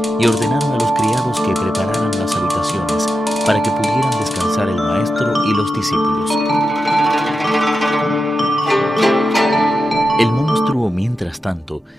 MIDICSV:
0, 0, Header, 1, 5, 480
1, 0, Start_track
1, 0, Key_signature, -1, "minor"
1, 0, Tempo, 379747
1, 1010, Time_signature, 4, 2, 24, 8
1, 13558, End_track
2, 0, Start_track
2, 0, Title_t, "Synth bell"
2, 0, Program_c, 0, 98
2, 286, Note_on_c, 0, 82, 79
2, 514, Note_off_c, 0, 82, 0
2, 528, Note_on_c, 0, 81, 76
2, 980, Note_off_c, 0, 81, 0
2, 1009, Note_on_c, 0, 81, 107
2, 1236, Note_off_c, 0, 81, 0
2, 1242, Note_on_c, 0, 85, 71
2, 1696, Note_off_c, 0, 85, 0
2, 1727, Note_on_c, 0, 86, 86
2, 1955, Note_off_c, 0, 86, 0
2, 1967, Note_on_c, 0, 88, 81
2, 2195, Note_off_c, 0, 88, 0
2, 2203, Note_on_c, 0, 86, 72
2, 2883, Note_off_c, 0, 86, 0
2, 2926, Note_on_c, 0, 86, 99
2, 3154, Note_off_c, 0, 86, 0
2, 3165, Note_on_c, 0, 85, 82
2, 3618, Note_off_c, 0, 85, 0
2, 3650, Note_on_c, 0, 86, 73
2, 3876, Note_off_c, 0, 86, 0
2, 4127, Note_on_c, 0, 82, 76
2, 4355, Note_off_c, 0, 82, 0
2, 4360, Note_on_c, 0, 81, 81
2, 4816, Note_off_c, 0, 81, 0
2, 4850, Note_on_c, 0, 81, 103
2, 5076, Note_off_c, 0, 81, 0
2, 5083, Note_on_c, 0, 85, 83
2, 5537, Note_off_c, 0, 85, 0
2, 5569, Note_on_c, 0, 86, 80
2, 6021, Note_off_c, 0, 86, 0
2, 6041, Note_on_c, 0, 88, 82
2, 6496, Note_off_c, 0, 88, 0
2, 6523, Note_on_c, 0, 89, 83
2, 6753, Note_off_c, 0, 89, 0
2, 6766, Note_on_c, 0, 86, 114
2, 6994, Note_off_c, 0, 86, 0
2, 7010, Note_on_c, 0, 85, 83
2, 7461, Note_off_c, 0, 85, 0
2, 7492, Note_on_c, 0, 86, 86
2, 7718, Note_off_c, 0, 86, 0
2, 7966, Note_on_c, 0, 82, 84
2, 8194, Note_off_c, 0, 82, 0
2, 8210, Note_on_c, 0, 81, 82
2, 8661, Note_off_c, 0, 81, 0
2, 8690, Note_on_c, 0, 81, 114
2, 8916, Note_off_c, 0, 81, 0
2, 8921, Note_on_c, 0, 85, 76
2, 9376, Note_off_c, 0, 85, 0
2, 9408, Note_on_c, 0, 86, 89
2, 9635, Note_off_c, 0, 86, 0
2, 9645, Note_on_c, 0, 88, 86
2, 9874, Note_off_c, 0, 88, 0
2, 9886, Note_on_c, 0, 86, 77
2, 10564, Note_off_c, 0, 86, 0
2, 10608, Note_on_c, 0, 86, 108
2, 10835, Note_off_c, 0, 86, 0
2, 10846, Note_on_c, 0, 85, 87
2, 11299, Note_off_c, 0, 85, 0
2, 11332, Note_on_c, 0, 86, 77
2, 11557, Note_off_c, 0, 86, 0
2, 11810, Note_on_c, 0, 82, 80
2, 12036, Note_off_c, 0, 82, 0
2, 12041, Note_on_c, 0, 81, 89
2, 12496, Note_off_c, 0, 81, 0
2, 12530, Note_on_c, 0, 81, 105
2, 12756, Note_off_c, 0, 81, 0
2, 12765, Note_on_c, 0, 85, 86
2, 13218, Note_off_c, 0, 85, 0
2, 13250, Note_on_c, 0, 86, 86
2, 13558, Note_off_c, 0, 86, 0
2, 13558, End_track
3, 0, Start_track
3, 0, Title_t, "Accordion"
3, 0, Program_c, 1, 21
3, 0, Note_on_c, 1, 50, 79
3, 0, Note_on_c, 1, 57, 69
3, 0, Note_on_c, 1, 65, 70
3, 0, Note_on_c, 1, 74, 85
3, 2891, Note_off_c, 1, 50, 0
3, 2930, Note_on_c, 1, 50, 78
3, 6719, Note_off_c, 1, 57, 0
3, 6719, Note_off_c, 1, 65, 0
3, 6719, Note_off_c, 1, 74, 0
3, 6731, Note_off_c, 1, 50, 0
3, 13558, End_track
4, 0, Start_track
4, 0, Title_t, "Grand piano"
4, 0, Program_c, 2, 0
4, 0, Control_c, 2, 64, 127
4, 0, Note_on_c, 2, 50, 70
4, 0, Note_on_c, 2, 57, 94
4, 291, Note_on_c, 2, 62, 82
4, 512, Note_off_c, 2, 50, 0
4, 531, Note_on_c, 2, 50, 83
4, 992, Note_off_c, 2, 50, 0
4, 1009, Note_off_c, 2, 57, 0
4, 1011, Note_on_c, 2, 50, 83
4, 1470, Note_off_c, 2, 50, 0
4, 1489, Note_on_c, 2, 50, 66
4, 1490, Note_off_c, 2, 62, 0
4, 1729, Note_on_c, 2, 57, 84
4, 2210, Note_on_c, 2, 62, 76
4, 2430, Note_off_c, 2, 50, 0
4, 2449, Note_on_c, 2, 50, 83
4, 2912, Note_off_c, 2, 50, 0
4, 2929, Note_off_c, 2, 57, 0
4, 2930, Note_off_c, 2, 62, 0
4, 2931, Note_on_c, 2, 50, 84
4, 2948, Control_c, 2, 64, 0
4, 3148, Control_c, 2, 64, 127
4, 3389, Note_off_c, 2, 50, 0
4, 3408, Note_on_c, 2, 50, 71
4, 3648, Note_on_c, 2, 57, 91
4, 4129, Note_on_c, 2, 62, 78
4, 4349, Note_off_c, 2, 50, 0
4, 4368, Note_on_c, 2, 50, 80
4, 4828, Note_off_c, 2, 50, 0
4, 4847, Note_on_c, 2, 50, 88
4, 4849, Note_off_c, 2, 57, 0
4, 5308, Note_off_c, 2, 50, 0
4, 5327, Note_on_c, 2, 50, 70
4, 5329, Note_off_c, 2, 62, 0
4, 5568, Note_on_c, 2, 57, 95
4, 6049, Note_on_c, 2, 62, 80
4, 6270, Note_off_c, 2, 50, 0
4, 6289, Note_on_c, 2, 50, 91
4, 6749, Note_off_c, 2, 50, 0
4, 6768, Note_on_c, 2, 50, 90
4, 6769, Note_off_c, 2, 57, 0
4, 6769, Note_off_c, 2, 62, 0
4, 6787, Control_c, 2, 64, 0
4, 6983, Control_c, 2, 64, 127
4, 7231, Note_off_c, 2, 50, 0
4, 7250, Note_on_c, 2, 50, 75
4, 7489, Note_on_c, 2, 57, 103
4, 7969, Note_on_c, 2, 62, 87
4, 8190, Note_off_c, 2, 50, 0
4, 8209, Note_on_c, 2, 50, 89
4, 8671, Note_off_c, 2, 50, 0
4, 8689, Note_off_c, 2, 57, 0
4, 8690, Note_on_c, 2, 50, 91
4, 9151, Note_off_c, 2, 50, 0
4, 9169, Note_off_c, 2, 62, 0
4, 9170, Note_on_c, 2, 50, 71
4, 9410, Note_on_c, 2, 57, 92
4, 9891, Note_on_c, 2, 62, 82
4, 10111, Note_off_c, 2, 50, 0
4, 10130, Note_on_c, 2, 50, 90
4, 10591, Note_off_c, 2, 50, 0
4, 10610, Note_off_c, 2, 57, 0
4, 10610, Note_off_c, 2, 62, 0
4, 10610, Note_on_c, 2, 50, 91
4, 10624, Control_c, 2, 64, 0
4, 10879, Control_c, 2, 64, 127
4, 11071, Note_off_c, 2, 50, 0
4, 11090, Note_on_c, 2, 50, 79
4, 11330, Note_on_c, 2, 57, 98
4, 11811, Note_on_c, 2, 62, 84
4, 12031, Note_off_c, 2, 50, 0
4, 12050, Note_on_c, 2, 50, 88
4, 12512, Note_off_c, 2, 50, 0
4, 12530, Note_off_c, 2, 57, 0
4, 12531, Note_on_c, 2, 50, 93
4, 12992, Note_off_c, 2, 50, 0
4, 13010, Note_off_c, 2, 62, 0
4, 13011, Note_on_c, 2, 50, 75
4, 13252, Note_on_c, 2, 57, 96
4, 13558, Note_off_c, 2, 50, 0
4, 13558, Note_off_c, 2, 57, 0
4, 13558, End_track
5, 0, Start_track
5, 0, Title_t, "Drums"
5, 49, Note_on_c, 9, 42, 79
5, 176, Note_off_c, 9, 42, 0
5, 289, Note_on_c, 9, 42, 65
5, 349, Note_off_c, 9, 42, 0
5, 349, Note_on_c, 9, 42, 64
5, 409, Note_off_c, 9, 42, 0
5, 409, Note_on_c, 9, 42, 63
5, 470, Note_off_c, 9, 42, 0
5, 470, Note_on_c, 9, 42, 63
5, 534, Note_off_c, 9, 42, 0
5, 534, Note_on_c, 9, 42, 84
5, 660, Note_off_c, 9, 42, 0
5, 769, Note_on_c, 9, 42, 85
5, 896, Note_off_c, 9, 42, 0
5, 1009, Note_on_c, 9, 42, 86
5, 1136, Note_off_c, 9, 42, 0
5, 1249, Note_on_c, 9, 42, 57
5, 1310, Note_off_c, 9, 42, 0
5, 1310, Note_on_c, 9, 42, 58
5, 1370, Note_off_c, 9, 42, 0
5, 1370, Note_on_c, 9, 42, 57
5, 1430, Note_off_c, 9, 42, 0
5, 1430, Note_on_c, 9, 42, 60
5, 1485, Note_off_c, 9, 42, 0
5, 1485, Note_on_c, 9, 42, 70
5, 1611, Note_off_c, 9, 42, 0
5, 1728, Note_on_c, 9, 42, 85
5, 1855, Note_off_c, 9, 42, 0
5, 1970, Note_on_c, 9, 42, 78
5, 2097, Note_off_c, 9, 42, 0
5, 2212, Note_on_c, 9, 42, 82
5, 2338, Note_off_c, 9, 42, 0
5, 2454, Note_on_c, 9, 42, 84
5, 2581, Note_off_c, 9, 42, 0
5, 2690, Note_on_c, 9, 42, 81
5, 2816, Note_off_c, 9, 42, 0
5, 2931, Note_on_c, 9, 42, 87
5, 3057, Note_off_c, 9, 42, 0
5, 3164, Note_on_c, 9, 42, 71
5, 3290, Note_off_c, 9, 42, 0
5, 3405, Note_on_c, 9, 42, 68
5, 3531, Note_off_c, 9, 42, 0
5, 3649, Note_on_c, 9, 42, 86
5, 3775, Note_off_c, 9, 42, 0
5, 3890, Note_on_c, 9, 42, 78
5, 4016, Note_off_c, 9, 42, 0
5, 4130, Note_on_c, 9, 42, 66
5, 4189, Note_off_c, 9, 42, 0
5, 4189, Note_on_c, 9, 42, 65
5, 4249, Note_off_c, 9, 42, 0
5, 4249, Note_on_c, 9, 42, 64
5, 4309, Note_off_c, 9, 42, 0
5, 4309, Note_on_c, 9, 42, 66
5, 4374, Note_off_c, 9, 42, 0
5, 4374, Note_on_c, 9, 42, 84
5, 4500, Note_off_c, 9, 42, 0
5, 4609, Note_on_c, 9, 42, 87
5, 4735, Note_off_c, 9, 42, 0
5, 4850, Note_on_c, 9, 42, 85
5, 4976, Note_off_c, 9, 42, 0
5, 5090, Note_on_c, 9, 42, 42
5, 5209, Note_off_c, 9, 42, 0
5, 5209, Note_on_c, 9, 42, 72
5, 5330, Note_off_c, 9, 42, 0
5, 5330, Note_on_c, 9, 42, 43
5, 5389, Note_off_c, 9, 42, 0
5, 5389, Note_on_c, 9, 42, 51
5, 5448, Note_off_c, 9, 42, 0
5, 5448, Note_on_c, 9, 42, 62
5, 5508, Note_off_c, 9, 42, 0
5, 5508, Note_on_c, 9, 42, 71
5, 5568, Note_off_c, 9, 42, 0
5, 5568, Note_on_c, 9, 42, 84
5, 5694, Note_off_c, 9, 42, 0
5, 13558, End_track
0, 0, End_of_file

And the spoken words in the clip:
y ordenaron a los criados que prepararan las habitaciones para que pudieran descansar el maestro y los discípulos. El monstruo, mientras tanto,